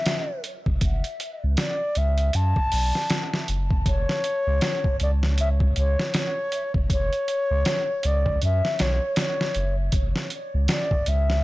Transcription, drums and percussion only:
0.06 snare loud
0.06 closed hi-hat medium
0.44 closed hi-hat medium
0.66 kick medium
0.81 kick loud
0.81 closed hi-hat medium
1.04 closed hi-hat soft
1.20 closed hi-hat medium
1.57 snare loud
1.57 closed hi-hat medium
1.95 closed hi-hat medium
2.18 closed hi-hat soft
2.33 closed hi-hat medium
2.56 kick medium
2.72 open hi-hat medium
2.95 snare soft
3.10 snare loud
3.10 closed hi-hat medium
3.33 snare medium
3.48 closed hi-hat medium
3.71 kick medium
3.86 kick loud
3.86 closed hi-hat medium
4.09 snare soft
4.24 closed hi-hat medium
4.61 snare loud
4.61 closed hi-hat medium
4.84 kick medium
5.00 closed hi-hat medium
5.23 snare soft
5.38 closed hi-hat medium
5.60 kick medium
5.76 closed hi-hat medium
5.99 snare soft
6.14 snare loud
6.14 closed hi-hat medium
6.52 closed hi-hat medium
6.74 kick medium
6.90 kick loud
6.90 closed hi-hat medium
7.13 closed hi-hat soft
7.28 closed hi-hat medium
7.65 snare loud
7.65 closed hi-hat medium
8.03 closed hi-hat medium
8.26 kick medium
8.42 closed hi-hat medium
8.65 snare soft
8.79 snare medium
8.79 closed hi-hat medium
9.16 snare loud
9.16 closed hi-hat medium
9.41 snare medium
9.55 closed hi-hat medium
9.92 kick loud
9.92 closed hi-hat medium
10.16 snare soft
10.30 closed hi-hat medium
10.68 snare loud
10.68 closed hi-hat medium
10.91 kick medium
11.06 closed hi-hat medium
11.30 snare soft

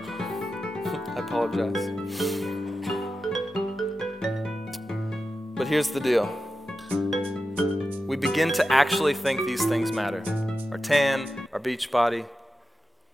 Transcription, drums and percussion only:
6.90 shaker medium
7.24 shaker medium
7.57 shaker medium
7.68 shaker soft
7.92 shaker soft
8.25 shaker medium
8.58 shaker soft
8.91 shaker medium
9.04 shaker soft
9.25 shaker medium
9.59 shaker medium
9.92 shaker medium
10.25 shaker medium
10.36 shaker soft
10.58 shaker soft
10.93 shaker medium
11.26 shaker soft

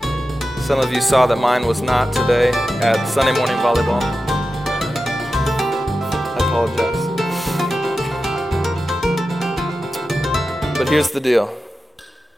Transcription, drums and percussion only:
0.04 pandeiro medium
0.18 pandeiro soft
0.29 pandeiro medium
0.42 pandeiro medium
0.57 pandeiro medium
0.71 pandeiro soft
0.83 pandeiro medium
0.95 pandeiro medium
1.10 pandeiro medium
1.24 pandeiro soft
1.35 pandeiro medium
1.48 pandeiro medium
1.63 pandeiro medium
1.77 pandeiro soft
1.88 pandeiro medium
2.01 pandeiro medium
2.16 pandeiro medium
2.31 pandeiro soft
2.42 pandeiro medium
2.55 pandeiro medium
2.70 pandeiro medium
2.84 pandeiro soft
2.95 pandeiro medium
3.08 pandeiro medium
3.22 pandeiro medium
3.36 pandeiro soft
3.48 pandeiro medium
3.60 pandeiro medium
3.75 pandeiro medium
3.89 pandeiro soft
4.00 pandeiro medium
4.13 pandeiro medium
4.28 pandeiro medium
4.42 pandeiro soft
4.54 pandeiro medium
4.66 pandeiro medium
4.82 pandeiro medium
4.96 pandeiro soft
5.07 pandeiro medium
5.20 pandeiro medium
5.35 pandeiro medium
5.48 pandeiro soft
5.60 pandeiro medium
5.72 pandeiro medium
5.87 pandeiro medium
6.01 pandeiro soft
6.13 pandeiro medium
6.25 pandeiro medium
6.40 pandeiro medium
6.55 pandeiro soft
6.67 pandeiro medium
6.79 pandeiro medium
6.94 pandeiro medium
7.08 pandeiro soft
7.19 pandeiro medium
7.32 pandeiro medium
7.47 pandeiro medium
7.61 pandeiro soft
7.73 pandeiro medium
7.85 pandeiro medium
8.00 pandeiro medium
8.14 pandeiro soft
8.26 pandeiro medium
8.38 pandeiro medium
8.52 pandeiro medium
8.66 pandeiro soft
8.78 pandeiro medium
8.90 pandeiro medium
9.05 pandeiro medium
9.18 pandeiro soft
9.30 pandeiro medium
9.42 pandeiro medium
9.57 pandeiro medium
9.71 pandeiro soft
9.82 pandeiro medium
9.95 pandeiro medium
10.10 pandeiro medium
10.24 pandeiro soft
10.35 pandeiro medium
10.48 pandeiro medium
10.62 pandeiro medium
10.76 pandeiro soft
10.88 pandeiro medium
11.00 pandeiro medium

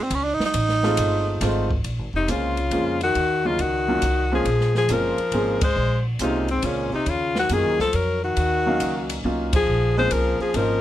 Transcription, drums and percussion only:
0.11 kick soft
0.11 ride medium
0.40 snare medium
0.54 kick soft
0.54 ride medium
0.69 snare soft
0.83 snare medium
0.97 kick soft
0.97 hi-hat pedal medium
0.97 ride medium
1.41 kick soft
1.41 snare soft
1.41 ride medium
1.71 kick medium
1.84 kick soft
1.84 ride medium
2.28 kick soft
2.28 hi-hat pedal soft
2.28 ride medium
2.57 ride soft
2.71 kick soft
2.71 ride medium
3.01 ride soft
3.15 kick soft
3.15 ride medium
3.59 kick soft
3.59 ride medium
4.02 kick soft
4.02 hi-hat pedal medium
4.02 ride medium
4.45 kick soft
4.45 ride medium
4.60 snare soft
4.75 snare soft
4.89 kick soft
4.89 hi-hat pedal medium
4.89 ride medium
5.18 ride soft
5.32 kick soft
5.32 ride medium
5.61 kick medium
5.61 ride medium
6.19 kick soft
6.19 hi-hat pedal soft
6.19 ride medium
6.48 ride soft
6.62 kick soft
6.62 ride medium
7.06 kick soft
7.06 ride medium
7.36 snare medium
7.49 kick soft
7.49 hi-hat pedal medium
7.49 ride medium
7.79 snare soft
7.93 kick soft
7.93 ride medium
8.37 kick soft
8.37 ride medium
8.80 kick soft
8.80 hi-hat pedal soft
8.80 ride medium
9.10 ride medium
9.24 kick soft
9.53 kick medium
9.53 ride medium
10.11 kick soft
10.11 hi-hat pedal soft
10.11 ride medium
10.54 kick soft
10.54 ride medium

